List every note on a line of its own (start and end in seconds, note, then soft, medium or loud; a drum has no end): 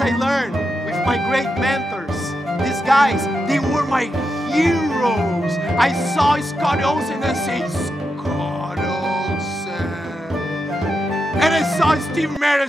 0.00 2.08 G2 medium
0.00 2.08 D3 medium
0.00 0.13 A#3 medium
0.00 0.14 A#3 medium
0.00 0.15 A#5 medium
0.00 frame drum medium
0.28 frame drum soft
0.46 0.55 F3 medium
0.52 0.93 D#3 medium
0.52 1.06 D#3 medium
0.52 0.93 D#5 medium
0.52 frame drum medium
0.79 frame drum soft
0.91 1.05 F3 medium
0.91 1.06 F5 medium
1.04 1.54 G3 medium
1.04 1.41 G3 medium
1.04 1.43 G5 loud
1.04 frame drum medium
1.44 1.56 F3 medium
1.44 1.58 F5 medium
1.55 1.92 G3 medium
1.55 1.93 G3 medium
1.55 1.95 G5 medium
1.55 frame drum medium
2.08 6.21 G2 medium
2.08 2.61 D3 medium
2.08 6.20 D3 medium
2.08 2.44 D3 medium
2.08 2.44 D5 medium
2.08 frame drum medium
2.46 2.61 F3 medium
2.46 2.58 F5 medium
2.59 2.86 G3 medium
2.59 2.85 G3 medium
2.59 2.83 G5 medium
2.59 frame drum medium
2.84 3.09 A3 medium
2.84 3.12 A3 medium
2.84 3.12 A5 medium
2.84 frame drum medium
3.10 3.49 G3 medium
3.10 3.36 G3 medium
3.10 3.36 G5 medium
3.10 frame drum medium
3.35 3.50 F3 medium
3.35 3.51 F5 medium
3.49 3.62 D#3 medium
3.49 3.61 D#5 medium
3.62 3.99 D3 medium
3.62 3.90 D5 medium
3.62 frame drum medium
3.88 frame drum medium
4.13 4.50 D3 medium
4.13 4.54 D3 medium
4.13 4.50 D5 medium
4.13 frame drum medium
4.51 4.64 F3 medium
4.51 4.68 F3 medium
4.51 4.63 F5 medium
4.64 4.92 G3 medium
4.64 4.91 G3 medium
4.64 4.89 G5 medium
4.64 4.69 A5 medium
4.64 frame drum medium
4.89 5.04 A3 medium
4.89 5.06 A3 medium
4.89 5.03 A5 medium
4.89 frame drum medium
5.03 5.16 G3 medium
5.03 5.19 G3 medium
5.03 5.15 G5 medium
5.15 5.44 F3 medium
5.15 5.61 F3 medium
5.15 5.40 F5 medium
5.15 5.20 G5 medium
5.15 frame drum medium
5.41 5.70 D#3 medium
5.41 5.69 D#5 medium
5.62 5.71 G3 medium
5.67 5.92 F3 medium
5.67 6.21 F3 medium
5.67 5.94 F5 medium
5.67 frame drum medium
5.92 6.21 G3 medium
5.92 6.02 G5 medium
5.92 frame drum medium
6.00 6.07 F5 medium
6.05 6.19 G5 medium
6.18 10.30 G2 medium
6.18 10.31 D3 medium
6.18 6.60 D3 medium
6.18 6.57 D3 medium
6.18 6.57 D5 medium
6.18 frame drum medium
6.58 6.71 F3 medium
6.58 6.73 F3 medium
6.58 6.64 F5 medium
6.69 6.98 G3 medium
6.69 6.94 G5 medium
6.69 frame drum loud
6.73 6.96 G3 medium
6.95 7.25 A3 medium
6.95 7.24 A3 medium
6.95 7.20 A5 medium
6.95 frame drum medium
7.21 7.36 G3 medium
7.21 7.30 G5 medium
7.21 frame drum medium
7.29 7.35 F5 medium
7.34 7.51 G3 medium
7.34 7.49 G3 medium
7.34 7.50 G5 medium
7.48 7.76 F3 medium
7.48 7.62 F3 medium
7.48 7.59 F5 medium
7.60 7.75 D#3 medium
7.60 7.66 D#5 medium
7.74 8.13 D3 medium
7.74 8.11 D3 medium
7.74 8.10 D5 medium
7.74 frame drum medium
8.00 frame drum medium
8.25 8.62 D3 medium
8.25 8.61 D5 medium
8.25 frame drum medium
8.77 9.01 G3 medium
8.77 9.04 G3 medium
8.77 9.01 G5 medium
8.77 frame drum medium
9.02 9.76 G3 medium
9.02 9.75 G5 medium
9.02 frame drum medium
9.28 frame drum medium
9.79 frame drum medium
10.05 frame drum medium
10.30 12.37 G2 medium
10.30 12.37 D3 medium
10.30 10.78 D3 medium
10.30 10.70 D3 medium
10.30 10.68 D5 medium
10.30 frame drum medium
10.69 10.82 F3 medium
10.69 10.82 F5 medium
10.81 11.08 G3 medium
10.81 11.30 G3 medium
10.81 10.90 A5 medium
10.81 frame drum medium
10.89 11.07 G5 loud
11.08 11.34 A3 medium
11.08 11.33 A5 loud
11.08 frame drum medium
11.33 11.59 G3 medium
11.33 11.61 G3 medium
11.33 11.63 G5 loud
11.33 frame drum medium
11.59 11.72 F3 medium
11.59 11.83 F3 medium
11.59 11.74 F5 medium
11.72 11.84 D#3 medium
11.72 11.87 D#5 medium
11.84 12.20 D3 medium
11.84 12.23 D5 medium
11.84 frame drum medium
12.10 frame drum medium
12.29 12.34 D#3 medium